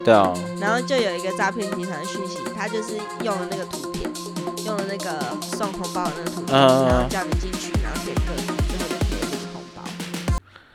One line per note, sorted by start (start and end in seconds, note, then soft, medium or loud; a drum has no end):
0.00 3.51 F3 medium
0.00 9.43 F4 medium
0.00 9.43 C5 medium
0.00 9.43 C6 medium
0.00 downlifter medium
0.13 0.26 C5 loud
0.13 shaker medium
0.24 high bongo medium
0.24 shaker soft
0.35 0.53 C5 medium
0.35 shaker medium
0.46 shaker soft
0.57 shaker medium
0.67 0.85 C5 loud
0.67 high bongo soft
0.67 shaker soft
0.78 shaker medium
0.88 shaker soft
0.98 1.17 C5 medium
0.98 high bongo medium
0.98 shaker medium
1.09 shaker soft
1.19 shaker medium
1.30 1.48 C5 loud
1.30 shaker soft
1.40 high bongo soft
1.40 shaker soft
1.51 shaker soft
1.62 1.74 D#5 medium
1.62 shaker medium
1.72 high bongo medium
1.72 shaker soft
1.83 1.95 C5 loud
1.83 shaker medium
1.94 shaker soft
2.04 2.22 C5 medium
2.04 shaker medium
2.14 high bongo soft
2.14 shaker soft
2.25 shaker medium
2.36 2.54 C5 loud
2.36 shaker soft
2.46 high bongo medium
2.46 shaker loud
2.57 shaker soft
2.67 2.86 A#4 loud
2.67 swell medium
2.67 shaker medium
2.78 shaker soft
2.88 high bongo soft
2.88 shaker medium
2.99 3.17 G#4 loud
2.99 shaker soft
3.09 shaker medium
3.20 high bongo medium
3.20 shaker soft
3.30 3.43 G4 medium
3.30 shaker medium
3.42 shaker soft
3.52 10.27 F3 medium
3.52 3.55 F4 loud
3.52 snare soft
3.52 closed hi-hat medium
3.52 riser medium
3.52 shaker medium
3.62 3.68 G#4 medium
3.62 closed hi-hat soft
3.62 shaker soft
3.73 3.81 D#4 loud
3.73 open hi-hat loud
3.73 high bongo soft
3.73 shaker loud
3.84 3.87 F4 loud
3.84 closed hi-hat medium
3.84 shaker soft
3.94 4.00 G#4 medium
3.94 snare medium
3.94 closed hi-hat medium
3.94 shaker medium
4.05 4.13 D#4 loud
4.05 high bongo medium
4.05 shaker soft
4.15 4.19 F4 loud
4.15 open hi-hat medium
4.15 shaker loud
4.26 4.31 G#4 medium
4.26 closed hi-hat medium
4.26 shaker soft
4.36 4.45 D#4 loud
4.36 snare medium
4.36 closed hi-hat medium
4.36 shaker medium
4.47 4.50 F4 loud
4.47 high bongo soft
4.47 shaker soft
4.57 4.63 G#4 medium
4.57 open hi-hat loud
4.57 shaker medium
4.68 4.76 D#4 loud
4.68 closed hi-hat medium
4.68 shaker soft
4.79 4.82 F4 loud
4.79 snare medium
4.79 closed hi-hat medium
4.79 high bongo medium
4.79 shaker medium
4.89 4.95 G#4 medium
4.89 closed hi-hat soft
4.89 shaker soft
5.00 5.08 D#4 loud
5.00 open hi-hat medium
5.00 shaker medium
5.10 5.14 F4 loud
5.10 closed hi-hat medium
5.10 shaker soft
5.21 5.26 G#4 medium
5.21 snare medium
5.21 closed hi-hat medium
5.21 high bongo soft
5.21 shaker soft
5.31 5.40 D#4 loud
5.31 closed hi-hat soft
5.31 shaker soft
5.42 5.45 F4 loud
5.42 open hi-hat loud
5.42 shaker loud
5.52 5.58 G#4 medium
5.52 closed hi-hat medium
5.52 high bongo medium
5.52 shaker soft
5.63 5.71 D#4 loud
5.63 snare medium
5.63 closed hi-hat medium
5.63 shaker soft
5.74 5.77 F4 loud
5.74 closed hi-hat soft
5.74 shaker soft
5.84 5.90 G#4 medium
5.84 open hi-hat loud
5.84 shaker medium
5.94 6.03 D#4 loud
5.94 closed hi-hat medium
5.94 high bongo soft
5.94 shaker soft
6.05 6.09 F4 loud
6.05 snare medium
6.05 closed hi-hat medium
6.05 shaker medium
6.15 6.21 G#4 medium
6.15 closed hi-hat soft
6.15 shaker soft
6.26 6.35 D#4 loud
6.26 open hi-hat loud
6.26 high bongo medium
6.26 shaker loud
6.37 6.40 F4 loud
6.37 closed hi-hat medium
6.37 shaker soft
6.48 6.53 G#4 medium
6.48 snare medium
6.48 closed hi-hat medium
6.48 shaker medium
6.58 6.67 D#4 loud
6.58 closed hi-hat soft
6.58 shaker soft
6.69 6.72 F4 loud
6.69 open hi-hat loud
6.69 high bongo soft
6.69 shaker medium
6.79 6.85 G#4 medium
6.79 closed hi-hat medium
6.79 shaker soft
6.90 6.98 D#4 loud
6.90 kick loud
6.90 snare medium
6.90 closed hi-hat medium
6.90 shaker medium
7.00 7.04 F4 loud
7.00 closed hi-hat soft
7.00 high bongo medium
7.00 shaker soft
7.10 7.17 G#4 medium
7.10 snare medium
7.10 open hi-hat loud
7.10 shaker medium
7.21 7.30 D#4 loud
7.21 closed hi-hat soft
7.21 shaker soft
7.32 7.35 F4 loud
7.32 kick loud
7.32 snare medium
7.32 closed hi-hat medium
7.32 shaker medium
7.42 7.48 G#4 medium
7.42 high bongo soft
7.42 shaker soft
7.53 7.62 D#4 loud
7.53 snare medium
7.53 open hi-hat loud
7.53 shaker loud
7.64 7.67 F4 loud
7.64 closed hi-hat medium
7.64 shaker soft
7.74 7.80 G#4 medium
7.74 kick loud
7.74 snare medium
7.74 closed hi-hat medium
7.74 high bongo medium
7.74 shaker medium
7.85 7.93 D#4 loud
7.85 shaker soft
7.95 7.99 F4 loud
7.95 snare medium
7.95 open hi-hat loud
7.95 shaker medium
8.06 8.12 G#4 medium
8.06 closed hi-hat medium
8.06 shaker soft
8.16 8.25 D#4 loud
8.16 kick loud
8.16 snare medium
8.16 closed hi-hat medium
8.16 high bongo soft
8.16 shaker medium
8.27 8.31 F4 loud
8.27 closed hi-hat soft
8.27 shaker soft
8.38 8.43 G#4 medium
8.38 snare medium
8.38 open hi-hat loud
8.38 shaker loud
8.48 8.57 D#4 loud
8.48 closed hi-hat medium
8.48 high bongo medium
8.48 shaker soft
8.59 8.62 F4 loud
8.59 kick loud
8.59 snare loud
8.59 closed hi-hat medium
8.59 shaker medium
8.69 8.75 G#4 medium
8.69 snare medium
8.69 closed hi-hat soft
8.69 shaker soft
8.79 8.88 D#4 loud
8.79 snare medium
8.79 open hi-hat loud
8.79 shaker loud
8.91 8.94 F4 loud
8.91 snare medium
8.91 closed hi-hat medium
8.91 high bongo soft
8.91 shaker soft
9.01 9.07 G#4 medium
9.01 kick loud
9.01 snare loud
9.01 closed hi-hat medium
9.01 shaker medium
9.12 9.20 D#4 loud
9.12 snare medium
9.12 closed hi-hat soft
9.12 shaker soft
9.22 9.26 F4 loud
9.22 snare loud
9.22 open hi-hat loud
9.22 high bongo medium
9.22 shaker loud
9.32 9.38 G#4 medium
9.32 snare medium
9.32 closed hi-hat medium
9.32 shaker soft
9.86 snare medium
10.00 snare medium
10.14 snare loud
10.28 10.38 F3 medium
10.28 10.31 F4 loud
10.28 10.38 C5 loud
10.28 kick loud
10.28 closed hi-hat medium
10.28 crash loud
10.28 impact medium